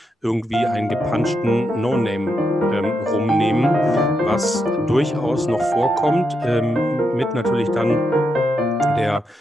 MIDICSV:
0, 0, Header, 1, 2, 480
1, 0, Start_track
1, 0, Tempo, 458015
1, 571, Time_signature, 6, 3, 24, 8
1, 4402, Tempo, 466563
1, 6802, Tempo, 453858
1, 9605, End_track
2, 0, Start_track
2, 0, Title_t, "Grand piano"
2, 0, Program_c, 0, 0
2, 560, Note_on_c, 0, 77, 50
2, 566, Note_on_c, 0, 46, 38
2, 778, Control_c, 0, 64, 127
2, 830, Note_off_c, 0, 46, 0
2, 930, Note_off_c, 0, 77, 0
2, 936, Note_on_c, 0, 48, 36
2, 943, Note_on_c, 0, 75, 42
2, 1051, Note_off_c, 0, 48, 0
2, 1053, Note_on_c, 0, 74, 43
2, 1056, Note_on_c, 0, 50, 36
2, 1060, Note_off_c, 0, 75, 0
2, 1170, Note_off_c, 0, 50, 0
2, 1183, Note_on_c, 0, 51, 42
2, 1293, Note_off_c, 0, 51, 0
2, 1294, Note_off_c, 0, 74, 0
2, 1298, Note_on_c, 0, 72, 57
2, 1303, Note_on_c, 0, 53, 46
2, 1309, Control_c, 0, 64, 0
2, 1472, Note_off_c, 0, 53, 0
2, 1534, Note_on_c, 0, 70, 52
2, 1535, Note_off_c, 0, 72, 0
2, 1538, Note_on_c, 0, 55, 38
2, 1708, Note_off_c, 0, 55, 0
2, 1769, Note_on_c, 0, 69, 44
2, 1773, Note_off_c, 0, 70, 0
2, 1774, Note_on_c, 0, 57, 40
2, 1946, Note_off_c, 0, 57, 0
2, 2007, Note_on_c, 0, 70, 52
2, 2010, Note_off_c, 0, 69, 0
2, 2013, Note_on_c, 0, 55, 41
2, 2243, Control_c, 0, 64, 127
2, 2274, Note_off_c, 0, 55, 0
2, 2373, Note_off_c, 0, 70, 0
2, 2374, Note_on_c, 0, 53, 41
2, 2379, Note_on_c, 0, 72, 47
2, 2489, Note_off_c, 0, 53, 0
2, 2493, Note_on_c, 0, 74, 54
2, 2496, Note_on_c, 0, 51, 40
2, 2497, Note_off_c, 0, 72, 0
2, 2609, Note_off_c, 0, 51, 0
2, 2616, Note_on_c, 0, 53, 42
2, 2728, Note_off_c, 0, 53, 0
2, 2732, Note_off_c, 0, 74, 0
2, 2737, Note_on_c, 0, 70, 58
2, 2741, Note_on_c, 0, 55, 51
2, 2745, Control_c, 0, 64, 0
2, 2909, Note_off_c, 0, 55, 0
2, 2971, Note_on_c, 0, 72, 56
2, 2972, Note_off_c, 0, 70, 0
2, 2976, Note_on_c, 0, 57, 47
2, 3145, Note_off_c, 0, 57, 0
2, 3206, Note_on_c, 0, 74, 56
2, 3208, Note_on_c, 0, 58, 44
2, 3209, Note_off_c, 0, 72, 0
2, 3380, Note_off_c, 0, 58, 0
2, 3445, Note_off_c, 0, 74, 0
2, 3447, Note_on_c, 0, 79, 68
2, 3451, Note_on_c, 0, 51, 48
2, 3562, Note_off_c, 0, 51, 0
2, 3571, Note_on_c, 0, 53, 45
2, 3643, Control_c, 0, 64, 127
2, 3681, Note_off_c, 0, 53, 0
2, 3689, Note_on_c, 0, 51, 51
2, 3800, Note_off_c, 0, 51, 0
2, 3802, Note_on_c, 0, 50, 46
2, 3804, Note_off_c, 0, 79, 0
2, 3810, Note_on_c, 0, 77, 54
2, 3916, Note_off_c, 0, 50, 0
2, 3923, Note_on_c, 0, 75, 58
2, 3926, Note_off_c, 0, 77, 0
2, 3929, Note_on_c, 0, 48, 45
2, 4040, Note_off_c, 0, 48, 0
2, 4043, Note_on_c, 0, 46, 48
2, 4156, Note_off_c, 0, 46, 0
2, 4158, Note_on_c, 0, 74, 72
2, 4162, Note_off_c, 0, 75, 0
2, 4162, Note_on_c, 0, 50, 54
2, 4175, Control_c, 0, 64, 0
2, 4276, Note_off_c, 0, 50, 0
2, 4279, Note_on_c, 0, 51, 44
2, 4393, Note_on_c, 0, 72, 63
2, 4394, Note_off_c, 0, 51, 0
2, 4397, Note_on_c, 0, 53, 47
2, 4400, Note_off_c, 0, 74, 0
2, 4512, Note_off_c, 0, 53, 0
2, 4517, Note_on_c, 0, 55, 46
2, 4632, Note_off_c, 0, 55, 0
2, 4635, Note_off_c, 0, 72, 0
2, 4635, Note_on_c, 0, 70, 54
2, 4640, Note_on_c, 0, 57, 44
2, 4754, Note_off_c, 0, 57, 0
2, 4756, Note_on_c, 0, 55, 42
2, 4870, Note_on_c, 0, 74, 55
2, 4872, Note_off_c, 0, 55, 0
2, 4876, Note_on_c, 0, 53, 48
2, 4878, Note_off_c, 0, 70, 0
2, 4992, Note_off_c, 0, 53, 0
2, 4993, Note_on_c, 0, 51, 42
2, 5074, Control_c, 0, 64, 127
2, 5111, Note_off_c, 0, 51, 0
2, 5116, Note_on_c, 0, 50, 39
2, 5232, Note_off_c, 0, 50, 0
2, 5235, Note_on_c, 0, 48, 37
2, 5352, Note_off_c, 0, 48, 0
2, 5355, Note_on_c, 0, 50, 34
2, 5472, Note_off_c, 0, 50, 0
2, 5480, Note_on_c, 0, 51, 39
2, 5595, Note_off_c, 0, 51, 0
2, 5598, Note_on_c, 0, 53, 43
2, 5615, Control_c, 0, 64, 0
2, 5719, Note_off_c, 0, 74, 0
2, 5722, Note_on_c, 0, 75, 45
2, 5824, Control_c, 0, 64, 127
2, 5839, Note_on_c, 0, 77, 51
2, 5845, Note_off_c, 0, 75, 0
2, 5964, Note_off_c, 0, 77, 0
2, 5966, Note_on_c, 0, 79, 52
2, 6075, Note_on_c, 0, 81, 53
2, 6088, Note_off_c, 0, 79, 0
2, 6123, Note_off_c, 0, 53, 0
2, 6202, Note_off_c, 0, 81, 0
2, 6213, Note_on_c, 0, 79, 47
2, 6320, Note_on_c, 0, 77, 56
2, 6323, Note_on_c, 0, 50, 42
2, 6331, Note_off_c, 0, 79, 0
2, 6339, Control_c, 0, 64, 0
2, 6524, Control_c, 0, 64, 127
2, 6680, Note_off_c, 0, 77, 0
2, 6687, Note_on_c, 0, 75, 46
2, 6793, Note_on_c, 0, 74, 46
2, 6804, Note_off_c, 0, 75, 0
2, 6836, Note_off_c, 0, 50, 0
2, 7038, Note_off_c, 0, 74, 0
2, 7038, Note_on_c, 0, 72, 61
2, 7042, Note_on_c, 0, 51, 44
2, 7059, Control_c, 0, 64, 0
2, 7215, Note_off_c, 0, 51, 0
2, 7281, Note_off_c, 0, 72, 0
2, 7282, Note_on_c, 0, 70, 51
2, 7288, Note_on_c, 0, 53, 40
2, 7460, Note_off_c, 0, 53, 0
2, 7522, Note_on_c, 0, 69, 51
2, 7523, Note_off_c, 0, 70, 0
2, 7528, Note_on_c, 0, 57, 44
2, 7700, Note_off_c, 0, 57, 0
2, 7764, Note_off_c, 0, 69, 0
2, 7766, Note_on_c, 0, 70, 58
2, 7770, Note_on_c, 0, 55, 47
2, 7942, Note_off_c, 0, 55, 0
2, 7947, Control_c, 0, 64, 127
2, 8010, Note_on_c, 0, 53, 47
2, 8126, Note_off_c, 0, 70, 0
2, 8137, Note_on_c, 0, 72, 53
2, 8181, Note_off_c, 0, 53, 0
2, 8245, Note_on_c, 0, 74, 53
2, 8248, Note_on_c, 0, 51, 46
2, 8251, Note_off_c, 0, 72, 0
2, 8419, Note_off_c, 0, 51, 0
2, 8482, Note_on_c, 0, 70, 68
2, 8484, Note_off_c, 0, 74, 0
2, 8488, Note_on_c, 0, 50, 52
2, 8500, Control_c, 0, 64, 0
2, 8659, Note_off_c, 0, 50, 0
2, 8723, Note_off_c, 0, 70, 0
2, 8725, Note_on_c, 0, 72, 65
2, 8730, Note_on_c, 0, 48, 53
2, 8899, Note_off_c, 0, 48, 0
2, 8962, Note_off_c, 0, 72, 0
2, 8966, Note_on_c, 0, 74, 64
2, 8972, Note_on_c, 0, 46, 53
2, 9140, Note_off_c, 0, 46, 0
2, 9198, Note_on_c, 0, 77, 67
2, 9202, Note_off_c, 0, 74, 0
2, 9206, Note_on_c, 0, 50, 49
2, 9383, Control_c, 0, 64, 127
2, 9560, Note_off_c, 0, 77, 0
2, 9605, Note_off_c, 0, 50, 0
2, 9605, End_track
0, 0, End_of_file